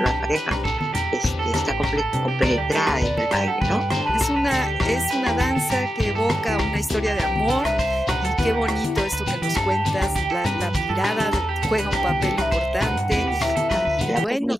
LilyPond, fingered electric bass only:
\new Staff \with { instrumentName = "Fingered electric bass" } { \clef bass \time 4/4 \key c \lydian \tempo 4 = 101 c,8 r16 c,8 r16 e,16 r16 e,8. a,,8. c8 | d,8 r16 d,8 r16 g,16 r16 g,8. c,8. d,8 | e,8 r16 e,8 r16 g,16 r16 g,8. d,8. cis,8 | c,8. c,8. c,16 d,16 e,16 d,8 r8 d,16 r16 e16 |
g,8. d,8 r16 g,16 g,16 r16 g,16 g8 e,8 cis,8 | c,8. c,8. c,16 g,16 e,16 d,8 r8 d,16 r16 e16 | }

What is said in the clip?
la pareja este, está compenetrada en el baile, ¿no? Es una, es una danza que evoca una historia de amor y qué bonito esto que nos cuentas, la, la mirada juega un papel importante y bueno,